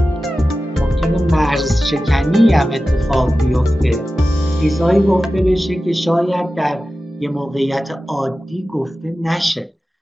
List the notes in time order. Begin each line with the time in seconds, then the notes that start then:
Already playing: E3 A3 D4 F4 F5
0.00 G4 C5
0.23 C5 D5, cajon slap, shaker
0.38 D2, cajon bass, shaker
0.50 D4, shaker
0.75 D1 E3 A3 D4 G4 A4 C5, cajon slap, shaker
0.91 cajon bass, kick, shaker
1.03 A4, snare, shaker
1.17 D2, shaker
1.29 F4, kick, cajon slap, shaker
1.44 A1, shaker
1.55 C5, shaker
1.70 A1, kick, cajon bass, low woodblock, shaker
1.81 D4 D5, shaker
1.96 low woodblock, shaker
2.07 D2 E3 A3 D4 G4 A4 B4 D5, kick, shaker
2.23 shaker
2.34 A4 C5, cajon slap, low woodblock, shaker
2.49 D2, cajon bass, cajon slap, shaker
2.60 F4, shaker
2.76 shaker
2.85 D1 E3 A3 D4 G4 C5 D5, kick, cajon slap, shaker
2.89 C5
3.01 cajon bass, shaker
3.13 D4, kick, snare, cajon slap, shaker
3.28 D2, shaker
3.39 A4, kick, low woodblock, shaker
3.54 D2, cajon slap, shaker
3.66 A4, shaker
3.81 D2, shaker
3.91 E3 A3 D4 F4 G4 C5, shaker
4.08 shaker
4.15 D2 E3 A3 D4 D5, kick, crash
4.20 G4 C5
5.24 snare
5.38 kick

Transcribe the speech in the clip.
ممکنه مرز چکنی هم اتفاق بیفته. چیزهایی گفته بشه که شاید در یه موقعیت عادی گفته نشه.